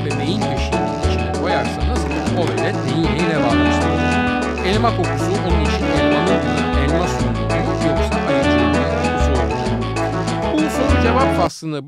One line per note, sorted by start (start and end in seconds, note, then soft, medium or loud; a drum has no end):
0.00 0.51 A1 medium
0.10 0.54 C#3 medium
0.10 0.55 G#3 medium
0.10 0.55 B3 medium
0.10 cowbell loud
0.10 high conga soft
0.10 low agogo loud
0.10 long guiro medium
0.10 claves medium
0.10 maracas medium
0.26 high conga soft
0.26 maracas soft
0.41 0.70 G#4 medium
0.41 0.70 C#5 medium
0.41 0.70 E5 medium
0.41 0.70 G#5 medium
0.41 cowbell medium
0.41 high conga medium
0.41 low timbale medium
0.41 low agogo medium
0.41 short guiro medium
0.41 maracas medium
0.57 1.00 D2 loud
0.57 cowbell medium
0.57 high conga soft
0.57 short guiro medium
0.57 maracas soft
0.72 1.16 E3 medium
0.72 1.16 F#3 medium
0.72 1.17 D4 medium
0.72 1.01 A4 medium
0.72 1.01 E5 medium
0.72 1.01 F#5 medium
0.72 1.01 A5 loud
0.72 cowbell loud
0.72 high conga soft
0.72 low conga medium
0.72 low agogo loud
0.72 long guiro medium
0.72 claves medium
0.72 maracas medium
0.88 low agogo medium
0.88 maracas soft
1.03 1.75 E2 loud
1.03 1.46 F#4 medium
1.03 1.32 A4 medium
1.03 1.46 D5 medium
1.03 1.46 F#5 medium
1.03 cowbell medium
1.03 high conga soft
1.03 low timbale loud
1.03 low agogo medium
1.03 short guiro medium
1.03 maracas medium
1.18 low agogo loud
1.18 short guiro medium
1.18 claves medium
1.18 maracas soft
1.33 1.92 F#3 medium
1.33 1.92 G#3 medium
1.33 1.93 D4 medium
1.33 cowbell loud
1.33 high conga soft
1.33 long guiro medium
1.33 maracas medium
1.49 1.59 G#4 medium
1.49 1.59 D5 medium
1.49 1.59 E5 medium
1.49 1.59 G#5 loud
1.49 high conga soft
1.49 maracas soft
1.65 cowbell medium
1.65 high conga loud
1.65 low timbale medium
1.65 low agogo loud
1.65 short guiro medium
1.65 claves medium
1.65 maracas medium
1.80 2.23 D2 medium
1.80 low agogo medium
1.80 short guiro medium
1.80 maracas soft
1.95 2.39 E3 medium
1.95 2.40 F#3 medium
1.95 2.40 D4 medium
1.95 cowbell loud
1.95 high bongo medium
1.95 high conga soft
1.95 long guiro medium
1.95 maracas medium
2.06 high bongo medium
2.11 high conga soft
2.11 high timbale loud
2.11 low agogo loud
2.11 claves medium
2.11 maracas soft
2.16 low bongo loud
2.26 2.98 A1 medium
2.26 cowbell medium
2.26 low bongo medium
2.26 high conga medium
2.26 low timbale medium
2.26 low agogo medium
2.26 short guiro medium
2.26 maracas medium
2.37 low bongo medium
2.41 low timbale loud
2.41 short guiro medium
2.41 maracas soft
2.47 low bongo loud
2.57 2.66 E3 medium
2.57 cowbell loud
2.57 high conga soft
2.57 low agogo loud
2.57 long guiro medium
2.57 claves medium
2.57 maracas medium
2.73 2.98 E3 medium
2.73 2.81 F#3 medium
2.73 2.98 E4 medium
2.73 2.98 E5 medium
2.73 high conga soft
2.73 maracas soft
2.88 3.13 E3 medium
2.88 cowbell medium
2.88 high conga loud
2.88 low timbale medium
2.88 low agogo medium
2.88 short guiro medium
2.88 maracas medium
3.03 3.47 D2 loud
3.03 3.12 E3 medium
3.03 3.12 G#3 medium
3.03 3.29 A3 medium
3.03 3.29 A4 medium
3.03 3.29 A5 medium
3.03 cowbell medium
3.03 short guiro medium
3.03 maracas soft
3.19 3.28 F#3 medium
3.19 3.28 A3 medium
3.19 cowbell loud
3.19 high conga soft
3.19 low conga medium
3.19 low agogo loud
3.19 long guiro medium
3.19 claves medium
3.19 maracas medium
3.34 3.60 D3 medium
3.34 3.51 E3 medium
3.34 3.50 A3 medium
3.34 3.50 C#4 loud
3.34 3.60 D4 medium
3.34 3.60 D5 medium
3.34 high conga soft
3.34 low agogo medium
3.34 maracas soft
3.49 4.21 E2 loud
3.49 3.79 A3 medium
3.49 3.79 D4 loud
3.49 cowbell medium
3.49 high conga soft
3.49 low timbale loud
3.49 low agogo loud
3.49 short guiro medium
3.49 maracas medium
3.65 3.74 F#3 medium
3.65 3.78 G#3 medium
3.65 3.78 G#4 medium
3.65 3.78 G#5 medium
3.65 high conga medium
3.65 low agogo loud
3.65 short guiro medium
3.65 claves medium
3.65 maracas soft
3.80 4.06 D3 medium
3.80 4.16 E3 loud
3.80 3.97 G#3 medium
3.80 3.97 B3 medium
3.80 4.06 D4 medium
3.80 4.06 D5 medium
3.80 cowbell loud
3.80 long guiro medium
3.80 maracas medium
3.96 4.55 G#3 medium
3.96 4.54 B3 loud
3.96 high conga soft
3.96 maracas soft
4.11 4.24 G#3 medium
4.11 4.24 G#4 medium
4.11 4.24 G#5 medium
4.11 cowbell medium
4.11 high conga loud
4.11 low timbale medium
4.11 low agogo loud
4.11 short guiro medium
4.11 claves medium
4.11 maracas medium
4.26 4.70 D2 medium
4.26 4.39 D4 medium
4.26 4.39 D5 medium
4.26 4.39 D6 medium
4.26 low agogo medium
4.26 short guiro medium
4.26 maracas soft
4.42 4.50 E3 medium
4.42 4.54 F#3 medium
4.42 4.55 F#4 medium
4.42 4.55 F#5 medium
4.42 cowbell loud
4.42 high conga soft
4.42 long guiro medium
4.42 maracas medium
4.57 4.82 B2 medium
4.57 4.82 A3 medium
4.57 4.82 A4 medium
4.57 4.83 A5 medium
4.57 high conga soft
4.57 low agogo loud
4.57 claves medium
4.57 maracas soft
4.73 5.44 A1 loud
4.73 cowbell medium
4.73 high conga medium
4.73 low timbale loud
4.73 low agogo medium
4.73 short guiro medium
4.73 maracas medium
4.88 5.13 C#4 medium
4.88 5.13 C#5 medium
4.88 5.14 C#6 medium
4.88 high conga soft
4.88 short guiro medium
4.88 maracas soft
5.03 5.12 E3 medium
5.03 cowbell loud
5.03 high conga soft
5.03 low agogo loud
5.03 long guiro medium
5.03 claves medium
5.03 maracas medium
5.19 5.44 E3 medium
5.19 5.27 F#3 medium
5.19 5.44 E4 medium
5.19 5.45 E5 medium
5.19 high conga soft
5.19 maracas soft
5.34 5.59 E3 medium
5.34 cowbell medium
5.34 high conga loud
5.34 low timbale medium
5.34 low agogo medium
5.34 short guiro medium
5.34 maracas medium
5.49 5.93 D2 loud
5.49 5.65 E3 medium
5.49 5.65 G#3 medium
5.49 5.75 A3 medium
5.49 5.75 A4 medium
5.49 5.75 A5 medium
5.49 cowbell medium
5.49 high conga soft
5.49 short guiro medium
5.49 maracas soft
5.65 5.73 F#3 medium
5.65 5.73 A3 medium
5.65 cowbell loud
5.65 high conga soft
5.65 low conga medium
5.65 low agogo loud
5.65 long guiro medium
5.65 claves medium
5.65 maracas medium
5.81 6.06 D3 medium
5.81 5.97 E3 medium
5.81 5.96 A3 medium
5.81 5.96 C#4 loud
5.81 6.06 D4 medium
5.81 6.06 D5 medium
5.81 low agogo medium
5.81 maracas soft
5.95 6.67 E2 medium
5.95 6.25 A3 medium
5.95 6.25 D4 loud
5.95 cowbell medium
5.95 high conga soft
5.95 low timbale loud
5.95 low agogo loud
5.95 short guiro medium
5.95 maracas medium
6.11 6.19 F#3 medium
6.11 6.24 G#3 medium
6.11 6.24 G#4 medium
6.11 6.24 G#5 medium
6.11 high conga medium
6.11 low agogo loud
6.11 short guiro medium
6.11 claves medium
6.11 maracas soft
6.27 6.52 D3 medium
6.27 6.62 E3 medium
6.27 6.35 G#3 medium
6.27 6.35 B3 medium
6.27 6.52 D4 medium
6.27 6.52 D5 medium
6.27 cowbell loud
6.27 high conga soft
6.27 long guiro medium
6.27 maracas medium
6.42 7.01 G#3 medium
6.42 7.01 B3 medium
6.42 high conga soft
6.42 maracas soft
6.57 6.70 G#3 medium
6.57 6.70 G#4 medium
6.57 6.71 G#5 medium
6.57 cowbell medium
6.57 high conga medium
6.57 low timbale medium
6.57 low agogo loud
6.57 short guiro medium
6.57 claves medium
6.57 maracas medium
6.73 7.01 D2 loud
6.73 6.86 D4 medium
6.73 6.86 D5 medium
6.73 6.86 D6 medium
6.73 low agogo medium
6.73 short guiro medium
6.73 maracas soft
6.88 6.97 E3 medium
6.88 7.01 F#3 medium
6.88 7.01 F#4 medium
6.88 7.01 F#5 medium
6.88 cowbell loud
6.88 high conga soft
6.88 long guiro medium
6.88 maracas medium
7.03 7.18 B1 medium
7.03 7.28 B2 medium
7.03 7.29 A3 medium
7.03 7.29 A4 medium
7.03 7.29 A5 medium
7.03 high conga soft
7.03 low agogo loud
7.03 claves medium
7.03 maracas soft
7.19 7.91 A1 loud
7.19 cowbell medium
7.19 high conga medium
7.19 low timbale medium
7.19 low agogo medium
7.19 short guiro medium
7.19 maracas medium
7.34 7.60 C#4 medium
7.34 7.60 C#5 medium
7.34 7.60 C#6 medium
7.34 short guiro medium
7.34 maracas soft
7.49 7.58 E3 medium
7.49 cowbell loud
7.49 high conga soft
7.49 low agogo loud
7.49 long guiro medium
7.49 claves medium
7.49 maracas medium
7.65 7.91 E3 medium
7.65 7.73 F#3 medium
7.65 7.91 E4 medium
7.65 7.91 E5 medium
7.65 high conga soft
7.65 maracas soft
7.80 8.05 E3 medium
7.80 cowbell medium
7.80 high conga loud
7.80 low timbale medium
7.80 low agogo medium
7.80 short guiro medium
7.80 maracas medium
7.96 8.39 D2 loud
7.96 8.05 E3 medium
7.96 8.05 G#3 medium
7.96 8.22 A3 medium
7.96 8.22 A4 medium
7.96 8.22 A5 medium
7.96 cowbell medium
7.96 high conga soft
7.96 short guiro medium
7.96 maracas soft
8.11 8.27 F#3 medium
8.11 8.27 A3 medium
8.11 cowbell loud
8.11 high conga soft
8.11 low conga medium
8.11 low agogo loud
8.11 long guiro medium
8.11 claves medium
8.11 maracas medium
8.26 8.52 D3 medium
8.26 8.43 E3 medium
8.26 8.42 A3 medium
8.26 8.42 C#4 loud
8.26 8.52 D4 medium
8.26 8.53 D5 medium
8.26 low agogo medium
8.26 maracas soft
8.42 9.14 E2 medium
8.42 8.72 A3 medium
8.42 8.72 D4 loud
8.42 cowbell medium
8.42 high conga soft
8.42 low timbale medium
8.42 low agogo medium
8.42 short guiro medium
8.42 maracas medium
8.58 8.66 F#3 medium
8.58 8.71 G#3 medium
8.58 8.71 G#4 medium
8.58 8.71 G#5 medium
8.58 high conga medium
8.58 low agogo loud
8.58 short guiro medium
8.58 claves medium
8.58 maracas soft
8.73 8.98 D3 medium
8.73 9.08 E3 loud
8.73 8.81 G#3 medium
8.73 8.81 B3 medium
8.73 8.99 D4 medium
8.73 8.99 D5 medium
8.73 cowbell loud
8.73 long guiro medium
8.73 maracas medium
8.88 9.47 G#3 medium
8.88 9.47 B3 loud
8.88 high conga soft
8.88 maracas soft
9.04 9.17 G#3 medium
9.04 9.17 G#4 medium
9.04 9.17 G#5 medium
9.04 cowbell medium
9.04 high conga loud
9.04 low timbale medium
9.04 low agogo loud
9.04 short guiro medium
9.04 claves medium
9.04 maracas medium
9.19 9.48 D2 loud
9.19 9.32 D4 medium
9.19 9.32 D5 medium
9.19 9.32 D6 medium
9.19 low agogo medium
9.19 short guiro medium
9.19 maracas soft
9.34 9.43 E3 medium
9.34 9.47 F#3 medium
9.34 9.47 F#4 medium
9.34 9.48 F#5 medium
9.34 cowbell loud
9.34 high conga soft
9.34 long guiro medium
9.34 maracas medium
9.50 9.65 B1 medium
9.50 9.75 B2 medium
9.50 9.76 A3 medium
9.50 9.76 A4 medium
9.50 9.76 A5 medium
9.50 high conga soft
9.50 low agogo loud
9.50 claves medium
9.50 maracas soft
9.65 10.37 A1 medium
9.65 cowbell medium
9.65 high conga medium
9.65 low timbale loud
9.65 low agogo medium
9.65 short guiro medium
9.65 maracas medium
9.81 10.06 C#4 medium
9.81 10.07 C#5 medium
9.81 10.07 C#6 medium
9.81 high conga soft
9.81 short guiro medium
9.81 maracas soft
9.96 10.04 E3 medium
9.96 cowbell loud
9.96 high conga soft
9.96 low agogo loud
9.96 long guiro medium
9.96 claves medium
9.96 maracas medium
10.12 10.37 E3 medium
10.12 10.20 F#3 medium
10.12 10.37 E4 medium
10.12 10.38 E5 medium
10.12 high conga soft
10.12 maracas soft
10.27 10.51 E3 medium
10.27 cowbell medium
10.27 high conga loud
10.27 low timbale medium
10.27 low agogo medium
10.27 short guiro medium
10.27 maracas medium
10.42 10.86 D2 loud
10.42 10.51 E3 medium
10.42 10.50 G#3 medium
10.42 10.68 A3 medium
10.42 10.68 A4 medium
10.42 10.68 A5 medium
10.42 cowbell medium
10.42 high conga soft
10.42 short guiro medium
10.42 maracas soft
10.58 10.88 F#3 medium
10.58 10.87 A3 medium
10.58 cowbell loud
10.58 high conga soft
10.58 low conga medium
10.58 low agogo loud
10.58 long guiro medium
10.58 claves medium
10.58 maracas medium
10.73 10.99 D3 medium
10.73 10.90 E3 medium
10.73 10.99 D4 medium
10.73 10.99 D5 loud
10.73 low agogo medium
10.73 maracas soft
10.88 11.47 E2 loud
10.88 11.18 F#3 medium
10.88 11.18 B3 loud
10.88 cowbell medium
10.88 high conga soft
10.88 low timbale medium
10.88 low agogo medium
10.88 short guiro medium
10.88 maracas medium
11.04 11.12 F#3 medium
11.04 11.17 G#3 medium
11.04 11.17 G#4 medium
11.04 11.17 G#5 medium
11.04 low agogo loud
11.04 short guiro medium
11.04 claves medium
11.04 maracas soft
11.19 11.45 D3 medium
11.19 11.47 E3 loud
11.19 11.47 G#3 medium
11.19 11.47 C#4 loud
11.19 11.45 E4 loud
11.19 11.45 E5 medium
11.19 cowbell loud
11.19 high conga soft
11.19 long guiro medium
11.19 maracas medium
11.35 high conga soft
11.35 maracas soft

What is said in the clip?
bebeğin beşiğinin içine koyarsanız o velet neyi neyle bağdaştıracak? Elma kokusu onun için elmanın mı, elma suyunun mu yoksa ayıcığın mı kokusu olacak? Bu soru cevap faslını